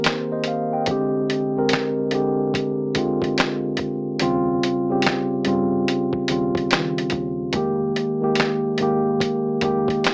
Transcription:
Already playing: D#3 A#3 C4 G4 A#4
0.04 C5, finger snap, snare, closed hi-hat
0.32 C5 D#5
0.44 closed hi-hat
0.48 F5
0.73 D#5 G5
0.86 D3 G#3 C4, kick, closed hi-hat
0.91 G4
1.30 closed hi-hat
1.56 D3 G#3 C4 A#4
1.69 closed hi-hat
1.73 finger snap, snare
2.11 D3 G#3 C4 G4, closed hi-hat
2.54 kick, closed hi-hat
2.95 D3 G#3 C4 F4, kick, closed hi-hat
3.22 kick, closed hi-hat
3.38 finger snap, snare, closed hi-hat
3.77 kick, closed hi-hat
4.19 D#2 C#3 G3 C4 F4, closed hi-hat
4.63 closed hi-hat
4.89 C#3 G3 C4 G4
5.02 closed hi-hat
5.06 finger snap, snare
5.45 G2 C#3 G3 C4 F4, closed hi-hat
5.88 closed hi-hat
6.13 muted fingered electric bass stroke, kick
6.28 D#2 C#3 G3 C4 F4, closed hi-hat
6.55 kick, closed hi-hat
6.71 D#3, finger snap, snare, closed hi-hat
6.98 closed hi-hat
7.10 D#2, kick, closed hi-hat
7.53 F1 D#3 G#3 A#3 G4, kick, closed hi-hat
7.96 closed hi-hat
8.21 D#3 G#3 A#3 G4
8.35 closed hi-hat
8.40 finger snap, snare
8.78 G#1 D#3 G#3 A#3, closed hi-hat
8.82 G4
9.20 kick, closed hi-hat
9.48 muted fingered electric bass stroke
9.61 F1 D#3 G#3 A#3 G4, kick, closed hi-hat
9.88 kick, closed hi-hat
10.04 finger snap, snare, closed hi-hat

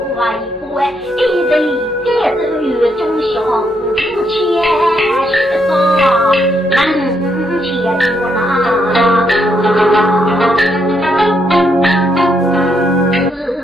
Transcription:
Already playing: F#4 C#5 G#5 A5
1.02 B4
2.07 A4
4.12 A4
5.18 F#3 C#5
5.64 C#4
7.22 B4 G#5
7.62 C#5
9.30 G#4
9.44 A4
9.72 F5
12.40 B4

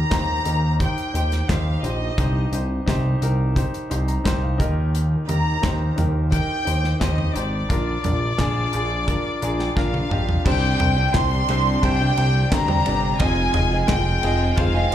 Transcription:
Already playing: A#2 D#4 G4 A#4 A#5
0.10 D#2 D#4 G4 C5, kick, snare, clap, closed hi-hat
0.45 D#2 D#4 G4 A#4, closed hi-hat
0.79 D#4 G4 C5 G5, kick, closed hi-hat
0.98 closed hi-hat
1.14 D#2 D#4 G4 C5, closed hi-hat
1.32 snare, closed hi-hat
1.49 D#2 D#4 G4 C5 F5, kick, snare, clap, closed hi-hat
1.83 A#1 D#4 G4 C5 D#5, closed hi-hat
2.18 C2 G2 D#4 G4 C5, kick, closed hi-hat
2.52 C2 D#4 G4 C5, closed hi-hat
2.86 C2 D#4 G4 C5, kick, snare, clap, closed hi-hat
3.22 C2 D#4 G4 A#4, closed hi-hat
3.56 D#4 G4 C5, kick, closed hi-hat
3.74 closed hi-hat
3.90 C2 D#4 G4 C5 C6, closed hi-hat
4.08 A#5, closed hi-hat
4.24 C2 D#4 G4 C5 G5, kick, snare, clap, closed hi-hat
4.43 F5
4.58 D#2 A#2 D#4 G4 A#4 D#5, kick, closed hi-hat
4.95 closed hi-hat
5.27 D#2 D#4 G4 A#4 A#5, closed hi-hat, floor tom
5.62 D#2 D#4 G4 C5, kick, snare, clap, closed hi-hat
5.96 D#2 D#4 G4 A#4, closed hi-hat, floor tom
6.31 D#4 G4 A#4 G5, kick, closed hi-hat
6.65 D#2 D#4 G4 C5, closed hi-hat
6.84 snare
7.00 D#2 D#4 G4 C5 D#5, kick, snare, clap, closed hi-hat
7.18 floor tom
7.34 G#1 D#4 G4 C5 D5, closed hi-hat
7.69 A#1 D4 F4 A#4, kick, closed hi-hat
8.04 A#1 D4 F4 A#4, closed hi-hat, floor tom
8.38 A#1 D4 F4 G#4, kick, snare, clap, closed hi-hat
8.72 A#1 D4 F4 G#4, closed hi-hat
9.07 D4 F4 A#4, kick, closed hi-hat
9.41 A#1 D4 F4 G#4 A#5, closed hi-hat
9.59 G5, snare
9.76 A#1 D4 F4 A#4 F5, kick, snare
9.94 high tom
10.10 A#1 D4 F4 G4 D#5, mid tom
10.29 floor tom
10.44 C2 G2 C3 D3 G3 C4 D4 G4 C5 G5, kick, crash
10.79 C2 D4 G4 C5, floor tom, ride
10.96 C4 D4 G4
11.14 C2 D4 G4 C5 C6, kick, snare, clap, ride
11.48 C2 C3 G3 C4 D4 G4 C5, ride
11.82 C2 D4 G4 C5 G5, kick, ride
12.00 C4 D4 G4
12.17 C2 D4 G4 C5, ride
12.51 D2 D4 G4 C5 A#5, kick, snare, clap, ride
12.68 C3 G3 C4 D4 G4, floor tom
12.85 G1 D4 G4 D5, ride
13.19 F1 C3 F3 G#3 C4 D#4 F4 G#4 D#5 G#5, kick, ride
13.53 F1 F4 G#4 D#5, floor tom, ride
13.71 C4 D#4 G#4
13.87 F1 F4 G#4 D#5 G5, kick, snare, clap, ride
14.22 F1 F3 C4 D#4 F4 G#4 D#5, ride
14.56 F1 F4 G#4 C5 F5, kick, ride
14.75 C4 D#4 G#4
14.91 F4

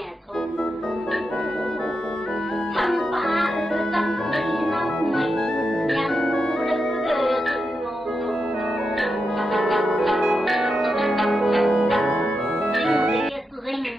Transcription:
0.33 E2 B3 E4 G#4
0.57 E2 B3 E4 E5
0.81 E2 A3 F#4 D#5 A5
1.05 E2 A3 F#4 C#5
1.30 D#2 A3 F#4 B4 B5
1.54 D#2 A3 F#4
1.78 D#2 A3 F#4 A4 C#6
2.02 D#2 A3 F#4
2.26 E2 G#3 E4 B4 B5
2.50 E2 G#3 E4 G#5
2.74 D#2 B3 F#4 F#5
2.98 D#2 B3 F#4 D#5
3.22 E2 G#3 E4 C#5 G#5
3.46 E2 G#3 E4
3.70 E2 G#3 E4 B4 B5
3.94 E2 G#3 E4
4.18 E2 A2 E4 C#5 A5
4.30 C#3
4.42 E3
4.54 A3
4.66 G#2 G#5
4.77 B2
4.89 E3 E5
5.03 G#3
5.13 A2 C#3 F#5 A5
5.26 E3
5.37 A3 G#5
5.48 C#4 A5
5.62 A3 E5
5.74 E3
5.86 C#3
5.97 E3
6.08 A#2 C#4 E4 F#5
6.33 C#5
6.56 B2 B3 A4 D#5
7.05 E2 B3 G#4 E5 G#5
7.55 G#4
7.80 B4
8.05 E2 B3 G#4
8.29 E5
8.54 A3 F#4 D#5 A5
8.78 C#5
9.02 D#2 G#3 F#4 B4 B5
9.27 G#4
9.50 F#3 A4
9.75 B4
9.98 E2 E4 B4 G#5
10.22 G#5
10.46 D#2 B3 F#4 F#5 A5
10.70 D#5
10.93 E2 G#3 G#4 C#5 G#5
11.41 G#3 G#4 B4 B5
11.89 E2 A2 A4 C#5
12.01 C#3
12.13 E3
12.25 A3
12.36 E2 B2 G#4 E6
12.49 E3
12.61 G#3 E5
12.73 B3
12.84 A2 C#3 E4 F#5
12.97 E3
13.08 A3 G#5
13.20 C#4 A5

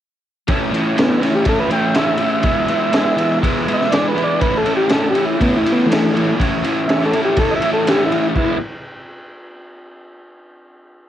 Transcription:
0.47 A2 E3 A3 C#4 E4, kick, ride
0.71 A2 E3 A3 C#4 E4, ride
0.96 A2 E3 A3 B3 C#4 E4, snare, ride
1.20 A2 E3 A3 C#4 E4, snare, ride
1.25 E4
1.35 G4
1.45 A2 E3 A3 C#4 E4 A4, kick, ride
1.60 B4
1.69 A2 E3 A3 C#4 E4 G5, ride
1.95 A2 E3 A3 C#4 E4 E5, snare, ride
2.18 A2 E3 A3 C#4, ride
2.23 E4
2.43 E3 G#3 B3 E4, kick, ride
2.68 E3 G#3 B3 E4, ride
2.92 E3 G#3 B3 E4, snare, ride
3.17 E3 G#3 B3 E4, ride
3.41 E3 G#3 B3 E4, kick, ride
3.67 E3 G#3 B3 E4, ride
3.74 D#5
3.78 E5, snare
3.91 E3 G#3 B3 E4 D5, snare, ride
4.08 B4
4.15 E3 G#3 B3 E4, ride
4.24 D5
4.40 A2 E3 A3 C#4 E4 B4, kick, ride
4.57 A4
4.64 A2 E3 A3 C#4 E4, ride
4.77 G4
4.89 A2 E3 A3 C#4 E4 A4, snare, ride
5.10 G4
5.15 A2 E3 A3 C#4 E4, ride
5.25 E4
5.40 A2 E3 A3 B3 C#4 E4, kick, ride
5.56 E4
5.65 A2 E3 A3 C#4 E4, ride
5.72 B3
5.86 E3 A3
5.90 A2 E3 A3 C#4 E4, snare, ride
6.14 A2 E3 A3 C#4 E4, ride
6.38 A2 E3 A3 C#4 E4, kick, ride
6.63 A2 E3 A3 C#4 E4, ride
6.88 A2 E3 A3 C#4 E4 E5, snare, ride
7.06 A4
7.12 A2 E3 A3 C#4 E4, ride
7.25 G4
7.37 A2 E3 A3 C#4 A4, kick, ride
7.41 E4
7.51 D#5
7.56 E5
7.61 A2 E3 A3 C#4 E4, ride
7.73 A4
7.87 A2 E3 A3 C#4 E4 G4, snare, ride
8.06 E4
8.12 A2 E3 A3 C#4 E4, ride
8.36 E3 G#3 B3 E4, kick, crash

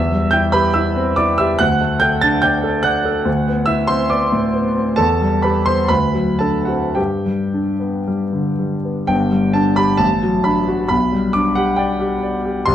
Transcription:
Already playing: E2 E5 E6
0.12 G3
0.31 E4 G5 G6
0.52 G4 B4 B5
0.74 E4 E5 E6
0.96 C4
1.16 E4 D5 D6
1.38 G4 E5 E6
1.59 D2 F#5 F#6
1.81 A3
2.00 A4 G5 G6
2.21 D4 A5 A6
2.42 D5 G5 G6
2.64 A4
2.83 D5 F#5 F#6
3.05 A4
3.25 D2
3.47 B3
3.66 E4 E5 E6
3.87 C4 C5 C6
4.10 B3 D5 D6
4.32 A2
4.54 B3
4.76 C4
4.96 E2 A4 A5
5.21 G3
5.42 G4 B4 B5
5.66 B3 C5 C6
5.88 D2 B4 B5
6.14 F#3
6.39 D4 A4 A5
6.65 C4 F#4 F#5
6.95 G2 G4 G5
7.25 G3
7.54 D4
7.80 B3
8.07 G3
8.33 D3
8.59 G3
8.84 B3
9.07 G1 G2 G5
9.31 G3
9.53 D4 A5
9.76 G4 B5
9.97 A1 A5
10.23 F#3
10.44 D4 B5
10.68 F#4
10.88 B1 B5
11.12 G3
11.33 D4 D6
11.55 G4 F#5
11.76 D5 G5
12.00 G4
12.23 D5
12.45 G4
12.66 C2 C6

